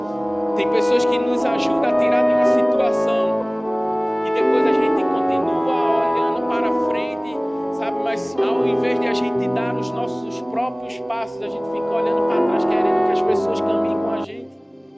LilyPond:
<<
  \new Staff \with { instrumentName = "French horn" } { \time 3/4 \key e \major \tempo 4 = 66 b'4. e'8 dis''4 | cis''8. a'16 a'4. fis'8 | gis'4 b'8. r16 a'8 gis'8 | gis'4 fis'4 r4 |
b'4 fis'4 e'4 | }
  \new Staff \with { instrumentName = "French horn" } { \time 3/4 \key e \major e'4 e'4 b4 | cis'8 r8 fis'8 e'8 dis'8 cis'8 | e'4 e'8 dis'8 cis'4 | e'4 dis'8 e'8 fis'8 b'8 |
e'2 e'4 | }
  \new Staff \with { instrumentName = "French horn" } { \time 3/4 \key e \major gis4 b8 cis'8 b4 | a4. r8 cis'4 | e'4 b8 dis'8 cis'4 | b2~ b8 r8 |
gis2 gis4 | }
  \new Staff \with { instrumentName = "French horn" } { \clef bass \time 3/4 \key e \major gis,2. | a,4. r8 fis,4 | e,4 gis,4 a,4 | b,2 b,8 r8 |
e,2 fis,4 | }
>>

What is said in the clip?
Tem pessoas que nos ajudam a tirar de uma situação e depois a gente continua olhando para frente, sabe? Mas ao invés de a gente dar os nossos próprios passos, a gente fica olhando para trás querendo que as pessoas caminhem com a gente.